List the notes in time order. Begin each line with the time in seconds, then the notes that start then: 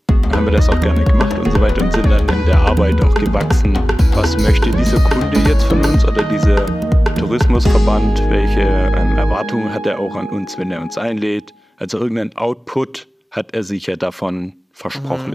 0.09 G#1 G#3 B3 F#4 G#4, kick, djembe tone, high conga
0.23 C#2 G#3, djembe slap
0.33 F#3 B4, cross-stick, djembe tone, djembe bass
0.48 D#2
0.57 D#4 D#5, kick, djembe tone
0.72 B3, cross-stick
0.82 C#5, djembe tone, low conga
0.96 high conga
1.06 kick, djembe tone, low conga
1.21 G#3, cross-stick
1.31 djembe slap, djembe tone
1.45 D#1 D#3 B3 F#4 G#4, high conga
1.55 B4, kick, cross-stick, djembe tone
1.69 djembe slap, high conga
1.79 B3 D#5, djembe tone, low conga
1.94 cross-stick
2.04 G#1 G#3 B3 F#4 G#4 C#5, kick, djembe tone, high conga
2.19 C#2 G#3, djembe slap
2.28 F#3 B4, cross-stick, djembe tone, djembe bass
2.43 D#2
2.53 D#4, kick, djembe tone
2.67 B3, cross-stick
2.77 B4, djembe tone, low conga
2.92 high conga
3.01 D#1 G#4, kick, djembe tone
3.16 G#3, cross-stick
3.26 G#1, djembe tone, high conga, low conga
3.40 D#3, djembe slap
3.50 B3 F#4 G#4, kick, cross-stick, djembe tone
3.65 kick
3.75 G#1 B3, djembe slap, djembe tone
3.89 cross-stick
3.99 C#2 C#3 G#3 C#4 E4 B4 D#5, kick, tambourine, high conga, djembe tone
4.12 F#2 C#4, tambourine, djembe slap
4.23 B3 B4, cross-stick, djembe tone, djembe bass
4.38 G#1, tambourine
4.47 G#4, kick, tambourine, djembe tone
4.62 E4, cross-stick, tambourine
4.72 D#5, djembe tone, low conga
4.86 tambourine, high conga
4.96 kick, tambourine, djembe tone, low conga
5.11 C#4, cross-stick, tambourine
5.21 djembe slap, djembe tone
5.35 G#1 G#3 C#4 E4 B4, tambourine, high conga
5.45 C#5, kick, cross-stick, tambourine, djembe tone
5.59 tambourine, djembe slap, high conga
5.70 E4 D#5, djembe tone, low conga
5.83 cross-stick, tambourine
5.94 D#3 A#3, kick, high conga
6.19 cross-stick
6.33 high conga
6.43 kick
6.57 cross-stick
6.67 low conga
6.82 high conga
6.92 kick
7.06 cross-stick
7.16 high conga, low conga
7.41 kick, cross-stick
7.55 kick
7.65 G#1 G#3 B3 D#4 F#4 G#4 A#4 G#5, kick, crash, high conga